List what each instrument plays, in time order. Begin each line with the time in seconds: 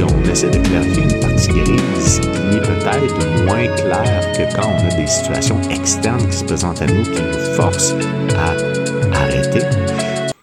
Already playing: string section C#3 F#3 A3
0.08 analog synth bass F#1, synth keys F#3 C#4 E4 A4, handpan F#3, string section D#5, kick, closed hi-hat, shaker
0.24 handpan F#3, snare, shaker
0.36 handpan A3, shaker
0.51 analog synth bass F#2, synth keys F#3 C#4 E4, handpan A3, kick, closed hi-hat, shaker
0.55 synth keys A4
0.65 handpan F#3, snare, closed hi-hat, mid tom, shaker
0.81 handpan E4, shaker
0.93 analog synth bass F#1, handpan F#3, shaker
1.09 handpan A3, closed hi-hat, udu, shaker
1.22 analog synth bass E1, handpan F#3, closed hi-hat, shaker
1.38 handpan F#3, mid tom, udu, shaker
1.50 handpan A3, electric slide guitar F#4, kick, shaker
1.64 analog synth bass F#1, synth keys F#3 C#4 E4 B4, handpan C#4, closed hi-hat, shaker
1.78 handpan F#3, snare, closed hi-hat, shaker
1.94 handpan E4, shaker
2.06 analog synth bass E1, handpan G#3, electric slide guitar A4, mid tom, udu, shaker
2.22 handpan C#4, closed hi-hat, shaker
2.33 synth keys F#2 D#3 E3 B3, string section F#2 B2 G#3 D#4, electric slide guitar B4, shaker
2.37 synth keys G#4
2.52 shaker
2.63 electric slide guitar A4, mid tom, shaker
2.81 shaker
2.91 electric slide guitar G#4, shaker
3.09 shaker
3.20 electric slide guitar B4, shaker
3.36 mid tom, shaker
3.47 electric slide guitar C#5, shaker
3.77 shaker
3.94 shaker
4.05 electric slide guitar D#5, mid tom, shaker
4.22 shaker
4.34 shaker
4.50 shaker
4.61 string section C#4, electric slide guitar E5, shaker
4.78 mid tom, shaker
4.91 shaker
5.07 shaker
5.19 shaker
5.35 shaker
5.46 mid tom, shaker
5.63 shaker
5.75 shaker
6.03 shaker
6.19 mid tom, shaker
6.32 shaker
6.48 shaker
6.60 shaker
6.76 shaker
6.86 string section C#3 F#3 A3 E4, synth keys F#3 C#4 E4, electric slide guitar A4, mid tom, shaker
6.90 synth keys A4
7.04 shaker
7.16 electric slide guitar B4, shaker
7.33 shaker
7.45 shaker
7.60 mid tom, shaker
7.73 shaker
7.90 shaker
8.01 electric slide guitar A4, shaker
8.29 electric slide guitar B4, mid tom, shaker
8.46 shaker
8.59 shaker
8.74 shaker
8.86 shaker
9.02 mid tom, shaker
9.14 string section F#4, electric slide guitar C#5, shaker
9.31 shaker
9.43 shaker
9.60 shaker
9.71 mid tom, shaker
9.88 shaker
9.99 electric slide guitar E5, shaker
10.16 shaker
10.28 shaker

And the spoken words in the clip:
et on essaie de clarifier une partie grise qui est peut-être moins claire que quand on a des situations externes qui se présentent à nous qui nous forcent à arrêter.